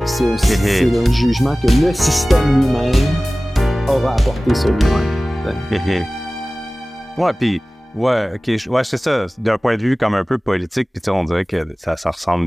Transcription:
Already playing: fingered electric bass A#1, grand piano A#2 F3 A#3 D#4 F4 G#4
0.11 violin section G#5, closed hi-hat
0.43 fingered electric bass A#1, violin section F5, kick, snare, closed hi-hat
0.74 closed hi-hat
0.92 snare
1.05 fingered electric bass A#1, violin section A#5, kick, closed hi-hat
1.37 violin section G5, closed hi-hat
1.68 kick, snare, closed hi-hat
1.98 fingered electric bass D#1, grand piano A#3 D#4 F4 G#4, violin section F#5, closed hi-hat, floor tom
2.30 fingered electric bass F#1, grand piano C#3 G#3 C#4 F#4 G#4, kick, closed hi-hat
2.62 violin section D#5, closed hi-hat
2.93 fingered electric bass F#1, kick, snare, closed hi-hat
3.25 closed hi-hat
3.55 fingered electric bass A#1, grand piano A#2 F3 A#3 D4 F4 G4, violin section D5, kick, closed hi-hat
3.87 violin section D5, closed hi-hat
4.18 kick, snare
4.36 high tom
4.49 fingered electric bass D2, grand piano A#3 D4 F4 G4, mid tom
4.67 floor tom
4.78 fingered electric bass D#2, grand piano D#2 A#3 D#4, kick, crash
4.83 grand piano F4 G4, violin section G5

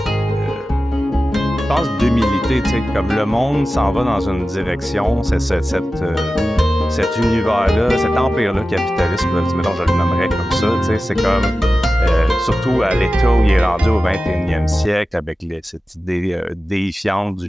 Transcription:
Already playing: nylon-string guitar G#4 A#4 C5
0.05 upright bass G#1, nylon-string guitar D#3, mandolin G#4
0.29 nylon-string guitar G#4 A#4 C5
0.47 nylon-string guitar G#4 A#4 C5
0.69 upright bass C#2, nylon-string guitar C#3
0.91 nylon-string guitar C#4 E4 G#4
1.12 upright bass C#2, nylon-string guitar C#4 E4 G#4
1.32 upright bass C#2, nylon-string guitar G#3, mandolin C5
1.56 nylon-string guitar C#4 E4 G#4, mandolin C#5
1.77 nylon-string guitar C#4 E4 G#4, mandolin D#5
1.98 upright bass C#2, nylon-string guitar G#3, mandolin C#5
2.21 nylon-string guitar C#4 E4 G#4, mandolin C5
2.41 upright bass C#2, nylon-string guitar C#4 E4 G#4, mandolin A#4
2.63 upright bass C#2, nylon-string guitar G#3, mandolin G#4
2.87 nylon-string guitar C#4 E4 G#4
3.08 nylon-string guitar C#4 E4 G#4, mandolin G4
3.30 upright bass C#2, nylon-string guitar C#3
3.53 nylon-string guitar C#4 F4 A#4
3.73 upright bass C#2, nylon-string guitar C#4 F4 A#4
3.94 upright bass C#2, nylon-string guitar C#3
4.17 nylon-string guitar C#4 F4 A#4
4.39 nylon-string guitar C#4 F4 A#4
4.60 upright bass C#2, nylon-string guitar C#3
4.82 nylon-string guitar C#4 F4 A#4
5.03 upright bass C#2, nylon-string guitar C#4 F4 A#4
5.26 upright bass C#2, nylon-string guitar C#3
5.49 nylon-string guitar C#4 F4 A#4
5.71 nylon-string guitar C#4 F4 A#4
5.92 upright bass D#2, nylon-string guitar D#3
6.14 nylon-string guitar D#4 G4 A#4, mandolin D#5
6.35 upright bass D#2, nylon-string guitar D#4 G4 A#4, mandolin C#5
6.57 upright bass D#2, nylon-string guitar A#3, mandolin C5
6.80 nylon-string guitar D#4 G4 A#4
7.00 nylon-string guitar D#4 G4 A#4, mandolin A#4
7.22 upright bass D#2, nylon-string guitar A#3, mandolin A#4
7.44 nylon-string guitar D#4 G4 A#4
7.66 upright bass D#2, nylon-string guitar D#4 G4 A#4, mandolin G#4
7.88 upright bass D#2, nylon-string guitar A#3, mandolin G4
8.12 nylon-string guitar D#4 G4 A#4
8.32 nylon-string guitar D#4 G4 A#4
8.53 upright bass F2, nylon-string guitar F3
8.77 nylon-string guitar F4 G4 C5, mandolin G4
8.98 upright bass F2, nylon-string guitar F4 G4 C5, mandolin A#4
9.18 upright bass F2, nylon-string guitar C3, mandolin C5
9.45 nylon-string guitar F4 G4 C5
9.64 nylon-string guitar F4 G4 C5, mandolin C#5
9.86 upright bass F2, nylon-string guitar C3, mandolin C5
10.11 nylon-string guitar F4 G4 C5
10.30 upright bass F2, nylon-string guitar F4 G4 C5, mandolin A#4
10.50 upright bass F2, nylon-string guitar C3, mandolin C5
10.74 nylon-string guitar F4 G4 C5
10.94 nylon-string guitar F4 G4 C5
11.15 upright bass A#1, nylon-string guitar A#3, mandolin A#4
11.38 nylon-string guitar F4 A#4 C5
11.43 mandolin F5
11.61 upright bass A#1, nylon-string guitar F4 A#4 C5, mandolin D#5
11.82 upright bass A#1, nylon-string guitar F3, mandolin F5
12.05 nylon-string guitar F4 A#4 C5, mandolin C#5
12.28 nylon-string guitar F4 A#4 C5, mandolin C5
12.48 upright bass A#1, nylon-string guitar F3, mandolin A#4
12.73 nylon-string guitar F4 A#4 C5
12.91 upright bass A#1, nylon-string guitar F4 A#4 C5, mandolin G#4
13.13 upright bass A#1, nylon-string guitar F3, mandolin G4
13.37 nylon-string guitar F4 A#4 C5
13.49 mandolin F4
13.58 mandolin D#4, nylon-string guitar F4 A#4 C5
13.79 upright bass D#2, nylon-string guitar D#3, mandolin F4
14.03 nylon-string guitar D#4 G#4 C5
14.14 mandolin D#4
14.25 upright bass D#2, nylon-string guitar D#4 G#4 C5
14.47 upright bass D#2, nylon-string guitar D#3
14.71 nylon-string guitar D#4 G#4 C5

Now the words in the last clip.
Euh, je pense d'humilité, comme le monde s'en va dans une direction, c'est cette. Euh, mm cet univers-là, cet empire-là capitaliste, mettons, je le nommerais comme ça, c'est comme, euh, surtout à l'état où il est rendu au 21e siècle, avec cette idée euh, défiante du